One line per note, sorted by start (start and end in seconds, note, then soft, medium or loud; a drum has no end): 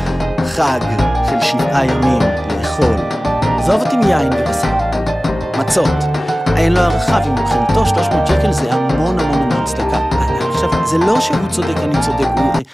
0.00 0.29 F1 loud
0.00 0.35 F3 medium
0.06 0.25 C4 medium
0.06 0.26 D#4 medium
0.06 0.26 G#4 medium
0.06 muted cavaquinho stroke soft
0.06 pandeiro medium
0.20 0.52 G#4 medium
0.20 0.51 C5 medium
0.20 0.51 D#5 medium
0.20 pandeiro medium
0.38 0.51 F1 medium
0.38 0.97 C3 medium
0.38 0.67 C4 medium
0.38 0.68 D#4 medium
0.38 0.68 G#4 medium
0.38 pandeiro medium
0.54 0.80 F2 medium
0.54 0.67 G#4 soft
0.54 0.68 C5 soft
0.54 0.68 D#5 soft
0.54 pandeiro soft
0.67 0.82 F4 soft
0.67 0.82 G#4 soft
0.67 0.81 C5 soft
0.67 0.80 D#5 medium
0.67 pandeiro medium
0.81 0.95 G#1 medium
0.81 1.24 G#3 medium
0.81 1.24 D4 medium
0.81 1.24 F4 medium
0.81 0.98 G#4 medium
0.81 0.97 C5 medium
0.81 0.97 D#5 medium
0.81 pandeiro medium
0.98 1.25 A#1 loud
0.98 1.57 A#2 medium
0.98 1.13 D4 medium
0.98 1.13 A#4 medium
0.98 1.14 D5 medium
0.98 1.17 G#5 medium
0.98 1.13 G#5 medium
0.98 pandeiro medium
1.14 1.27 A#4 soft
1.14 1.28 D5 soft
1.14 1.30 G5 medium
1.14 1.28 G#5 medium
1.14 pandeiro soft
1.28 1.47 G#3 medium
1.28 1.48 D4 medium
1.28 1.48 F4 medium
1.28 1.44 F5 medium
1.28 muted cavaquinho stroke soft
1.28 pandeiro medium
1.42 1.58 A#4 medium
1.42 1.58 D5 medium
1.42 1.61 D#5 medium
1.42 1.57 G#5 medium
1.42 pandeiro medium
1.59 2.12 D2 medium
1.59 2.18 F3 medium
1.59 2.01 G#3 medium
1.59 1.88 D4 soft
1.59 2.01 D4 medium
1.59 2.02 F4 medium
1.59 1.89 A#4 medium
1.59 1.77 D5 medium
1.59 1.89 D5 medium
1.59 1.90 G#5 soft
1.59 pandeiro medium
1.76 1.90 F4 medium
1.76 pandeiro soft
1.88 2.04 D4 medium
1.88 2.04 G#4 medium
1.88 2.04 A#4 medium
1.88 2.03 D5 medium
1.88 2.02 G#5 medium
1.88 pandeiro medium
2.02 2.45 G3 medium
2.02 2.45 D4 medium
2.02 2.46 F4 medium
2.02 2.19 A#4 soft
2.02 2.19 C5 medium
2.02 2.19 D5 soft
2.02 2.18 G#5 medium
2.02 pandeiro medium
2.20 2.73 D#2 loud
2.20 2.79 D#3 medium
2.20 2.35 D4 medium
2.20 2.35 G4 medium
2.20 2.39 D5 loud
2.20 2.35 D5 medium
2.20 2.35 D#5 medium
2.20 pandeiro medium
2.36 2.49 G4 soft
2.36 2.50 D5 soft
2.36 2.50 D#5 soft
2.36 pandeiro soft
2.50 2.69 G3 medium
2.50 2.69 D4 medium
2.50 2.69 F4 medium
2.50 muted cavaquinho stroke soft
2.50 pandeiro medium
2.64 2.95 G4 medium
2.64 2.94 D5 medium
2.64 2.95 D#5 medium
2.64 pandeiro medium
2.82 2.95 D#2 medium
2.82 3.40 A#2 medium
2.82 3.23 G3 medium
2.82 3.23 D4 medium
2.82 3.23 F4 medium
2.82 pandeiro medium
2.97 3.23 D#3 medium
2.97 3.10 G4 soft
2.97 3.11 D5 soft
2.97 3.11 D#5 soft
2.97 pandeiro soft
3.11 3.25 D4 soft
3.11 3.25 G4 soft
3.11 3.23 D5 medium
3.11 3.24 D#5 soft
3.11 pandeiro medium
3.24 3.39 A#1 medium
3.24 3.67 G3 medium
3.24 3.67 D4 medium
3.24 3.67 F4 medium
3.24 3.41 G4 medium
3.24 3.40 D5 medium
3.24 3.41 D#5 medium
3.24 3.44 A5 medium
3.24 pandeiro medium
3.42 3.68 A#1 loud
3.42 4.00 D#3 medium
3.42 3.56 D4 medium
3.42 3.57 G4 medium
3.42 3.57 D5 medium
3.42 3.57 D#5 medium
3.42 3.60 A#5 medium
3.42 pandeiro medium
3.58 3.71 G4 soft
3.58 3.71 D5 soft
3.58 3.71 D#5 medium
3.58 3.73 G5 medium
3.58 pandeiro soft
3.71 3.90 G3 medium
3.71 3.90 D4 medium
3.71 3.90 F4 medium
3.71 3.87 D#5 medium
3.71 muted cavaquinho stroke soft
3.71 pandeiro medium
3.85 4.02 G4 soft
3.85 4.01 D5 medium
3.85 4.01 D#5 medium
3.85 4.05 F5 medium
3.85 pandeiro medium
4.02 4.55 D#2 medium
4.02 4.61 A#2 medium
4.02 4.32 G3 medium
4.02 4.31 D4 medium
4.02 4.32 D4 medium
4.02 4.32 F4 medium
4.02 4.31 G4 medium
4.02 4.33 D5 medium
4.02 4.32 D#5 soft
4.02 4.21 G5 loud
4.02 pandeiro medium
4.19 4.33 A#4 medium
4.19 pandeiro soft
4.31 4.47 D4 medium
4.31 4.47 G4 medium
4.31 4.47 D5 medium
4.31 4.45 D5 medium
4.31 4.46 D#5 medium
4.31 pandeiro medium
4.46 4.89 G3 medium
4.46 4.89 C4 medium
4.46 4.89 D#4 medium
4.46 4.63 G4 soft
4.46 4.62 D5 medium
4.46 4.62 D#5 soft
4.46 4.65 F5 medium
4.46 pandeiro medium
4.63 5.16 A1 loud
4.63 5.22 A2 medium
4.63 4.78 G4 medium
4.63 4.79 C5 medium
4.63 4.79 D#5 medium
4.63 4.81 G5 loud
4.63 4.79 A5 medium
4.63 pandeiro medium
4.79 4.93 C5 soft
4.79 4.94 D#5 soft
4.79 4.94 F5 medium
4.79 4.94 A5 soft
4.79 pandeiro soft
4.92 5.12 G3 soft
4.92 5.12 C4 medium
4.92 5.12 D#4 medium
4.92 5.09 D#5 medium
4.92 muted cavaquinho stroke soft
4.92 pandeiro medium
5.06 5.39 C5 medium
5.06 5.24 D5 medium
5.06 5.38 D#5 medium
5.06 5.38 A5 medium
5.06 pandeiro medium
5.24 5.38 A1 medium
5.24 5.83 A2 medium
5.24 5.66 G3 medium
5.24 5.66 C4 medium
5.24 5.66 D#4 medium
5.24 5.43 C5 medium
5.24 pandeiro medium
5.41 5.67 A2 medium
5.41 5.54 C5 soft
5.41 5.54 D#5 soft
5.41 5.55 A5 soft
5.41 pandeiro soft
5.54 5.69 G4 soft
5.54 5.68 C5 soft
5.54 5.68 D#5 soft
5.54 5.67 A5 medium
5.54 pandeiro medium
5.67 5.82 C#2 medium
5.67 6.10 C4 medium
5.67 6.11 F#4 medium
5.67 6.11 A4 medium
5.67 5.84 C5 medium
5.67 5.84 D#5 medium
5.67 5.83 A5 medium
5.67 pandeiro medium
5.85 6.12 D2 loud
5.85 6.44 D3 medium
5.85 6.00 D4 medium
5.85 6.00 A4 medium
5.85 6.01 C5 medium
5.85 6.01 F#5 medium
5.85 pandeiro medium
6.01 6.14 A4 soft
6.01 6.15 C5 soft
6.01 6.15 F#5 soft
6.01 pandeiro soft
6.14 6.34 C4 medium
6.14 6.34 F#4 medium
6.14 6.34 A4 medium
6.14 muted cavaquinho stroke soft
6.14 pandeiro medium
6.28 6.45 A4 medium
6.28 6.45 C5 medium
6.28 6.44 F#5 medium
6.28 pandeiro medium
6.46 6.98 G#1 medium
6.46 6.88 C4 medium
6.46 6.75 D4 soft
6.46 6.88 F#4 soft
6.46 6.76 A4 medium
6.46 6.88 A4 medium
6.46 6.76 C5 soft
6.46 6.77 F#5 medium
6.46 pandeiro medium
6.62 pandeiro soft
6.76 6.91 D4 medium
6.76 6.91 A4 medium
6.76 6.90 C5 medium
6.76 6.89 F#5 medium
6.76 pandeiro medium
6.90 7.32 A#3 medium
6.90 7.33 F4 medium
6.90 7.33 A4 medium
6.90 7.06 A4 soft
6.90 7.06 C5 soft
6.90 7.09 E5 medium
6.90 7.05 F#5 medium
6.90 pandeiro medium
7.07 7.59 G1 loud
7.07 7.66 G3 medium
7.07 7.21 F4 medium
7.07 7.22 A#4 medium
7.07 7.22 D5 medium
7.07 7.25 F5 medium
7.07 7.22 G5 medium
7.07 pandeiro medium
7.24 7.36 A#4 soft
7.24 7.36 D5 soft
7.24 7.38 G5 medium
7.24 7.37 G5 soft
7.24 pandeiro soft
7.37 7.55 A#3 medium
7.37 7.55 F4 medium
7.37 7.56 A4 medium
7.37 7.53 A#5 loud
7.37 muted cavaquinho stroke soft
7.37 pandeiro medium
7.50 7.82 A#4 medium
7.50 7.82 D5 medium
7.50 7.81 G5 medium
7.50 7.71 G#5 medium
7.50 pandeiro medium
7.69 7.81 G1 medium
7.69 8.26 D3 medium
7.69 7.97 A#3 medium
7.69 7.97 F4 medium
7.69 7.98 A4 medium
7.69 7.87 A5 loud
7.69 pandeiro medium
7.84 8.10 G2 medium
7.84 7.97 A#4 soft
7.84 7.97 D5 soft
7.84 7.98 G5 soft
7.84 8.00 G5 medium
7.84 pandeiro soft
7.97 8.12 F4 soft
7.97 8.12 A#4 soft
7.97 8.12 D5 medium
7.97 8.13 F5 medium
7.97 8.10 G5 medium
7.97 pandeiro medium
8.11 8.26 D2 medium
8.11 8.53 A#3 medium
8.11 8.54 F4 medium
8.11 8.54 A4 medium
8.11 8.28 A#4 medium
8.11 8.27 D5 medium
8.11 8.28 D#5 medium
8.11 8.27 G5 medium
8.11 pandeiro medium
8.29 8.55 D2 loud
8.29 8.87 G3 medium
8.29 8.43 F4 medium
8.29 8.44 A#4 medium
8.29 8.48 D5 medium
8.29 8.44 D5 medium
8.29 8.43 G5 medium
8.29 pandeiro medium
8.45 8.57 A#4 soft
8.45 8.58 D5 soft
8.45 8.58 G5 medium
8.45 pandeiro soft
8.58 8.85 A#3 medium
8.58 8.85 F4 medium
8.58 8.85 A4 medium
8.58 muted cavaquinho stroke soft
8.58 pandeiro medium
8.71 8.88 A#4 medium
8.71 8.88 D5 medium
8.71 8.87 G5 medium
8.71 pandeiro medium
8.89 9.42 A#1 medium
8.89 9.48 D3 medium
8.89 9.19 A#3 medium
8.89 9.17 F4 soft
8.89 9.19 F4 medium
8.89 9.19 A4 medium
8.89 9.18 A#4 soft
8.89 9.19 D5 soft
8.89 9.19 G5 medium
8.89 pandeiro medium
9.06 pandeiro soft
9.19 9.33 F4 medium
9.19 9.33 A#4 medium
9.19 9.32 D5 medium
9.19 9.31 G5 medium
9.19 pandeiro medium
9.32 9.75 A#3 medium
9.32 9.76 D#4 medium
9.32 9.76 G4 medium
9.32 9.49 A#4 soft
9.32 9.48 D5 soft
9.32 9.48 G5 medium
9.32 pandeiro medium
9.50 10.02 C2 loud
9.50 10.09 C3 medium
9.50 9.64 D#4 medium
9.50 9.65 A#4 medium
9.50 9.65 C5 medium
9.50 9.65 D#5 medium
9.50 9.79 A#5 medium
9.50 pandeiro medium
9.66 9.78 A#4 soft
9.66 9.79 C5 soft
9.66 9.79 D#5 soft
9.66 pandeiro soft
9.79 10.21 A#3 medium
9.79 10.22 D#4 medium
9.79 10.22 G4 medium
9.79 10.13 A5 medium
9.79 muted cavaquinho stroke soft
9.79 pandeiro medium
9.93 10.25 A#4 medium
9.93 10.24 C5 medium
9.93 10.24 D#5 medium
9.93 pandeiro medium
10.11 10.24 C2 medium
10.11 10.69 G2 medium
10.11 10.40 A#5 medium
10.11 pandeiro medium
10.27 10.53 C3 medium
10.27 10.68 A#3 medium
10.27 10.68 D#4 medium
10.27 10.68 G4 medium
10.27 10.40 A#4 soft
10.27 10.40 C5 soft
10.27 10.41 D#5 soft
10.27 pandeiro soft
10.40 10.55 D#4 soft
10.40 10.55 A#4 medium
10.40 10.54 C5 medium
10.40 10.53 D#5 medium
10.40 11.03 C6 loud
10.40 pandeiro medium
10.54 10.69 D#2 medium
10.54 10.70 A#4 medium
10.54 10.70 C5 medium
10.54 10.69 D#5 medium
10.54 pandeiro medium
10.71 10.98 F2 loud
10.71 11.30 F2 soft
10.71 10.90 D#3 medium
10.71 10.91 A3 medium
10.71 10.91 C4 medium
10.71 10.86 F4 medium
10.71 10.86 A4 medium
10.71 10.86 C5 medium
10.71 10.86 D#5 medium
10.71 pandeiro medium
10.87 11.00 A4 soft
10.87 11.00 C5 soft
10.87 11.01 D#5 soft
10.87 pandeiro soft
11.01 11.31 D#3 medium
11.01 11.31 A3 medium
11.01 11.31 C4 medium
11.01 11.32 A5 medium
11.01 muted cavaquinho stroke soft
11.01 pandeiro medium
11.14 11.31 A4 medium
11.14 11.31 C5 medium
11.14 11.30 D#5 medium
11.14 pandeiro medium
11.32 11.85 F2 medium
11.32 11.91 C3 medium
11.32 11.60 F4 soft
11.32 11.61 A4 medium
11.32 11.62 C5 soft
11.32 11.62 D#5 medium
11.32 pandeiro medium
11.49 11.90 D#3 medium
11.49 11.90 A3 medium
11.49 11.90 C4 medium
11.49 pandeiro soft
11.61 11.76 F4 medium
11.61 11.76 A4 medium
11.61 11.75 C5 medium
11.61 11.74 D#5 medium
11.61 pandeiro medium
11.75 11.92 A4 soft
11.75 11.91 C5 soft
11.75 11.91 D#5 medium
11.75 pandeiro medium
11.94 12.45 A#1 loud
11.94 12.52 A#2 medium
11.94 12.35 F3 medium
11.94 12.35 A3 medium
11.94 12.35 D4 medium
11.94 12.08 A4 medium
11.94 12.08 D5 medium
11.94 12.08 F5 medium
11.94 12.22 A5 medium
11.94 12.09 A#5 medium
11.94 pandeiro medium
12.10 12.22 D5 soft
12.10 12.23 F5 medium
12.10 12.23 A#5 soft
12.10 pandeiro soft
12.22 12.57 G5 medium
12.22 muted cavaquinho stroke soft
12.22 pandeiro medium
12.37 12.60 F3 medium
12.37 12.60 A3 medium
12.37 12.60 D4 medium
12.37 12.60 D5 medium
12.37 12.60 F5 medium
12.37 12.60 A#5 medium
12.37 pandeiro medium
12.54 12.60 A#1 medium
12.54 12.60 F2 medium
12.54 12.60 A5 medium
12.54 pandeiro medium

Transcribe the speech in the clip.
חג של שבעה ימים לאכול. עזוב אותי מיין ובשר. מצות. אין לו הערכה, ומבחינתו 300 שקל זה המון המון המון צדקה. עכשיו, זה לא שהוא צודק, אני צודק, הוא,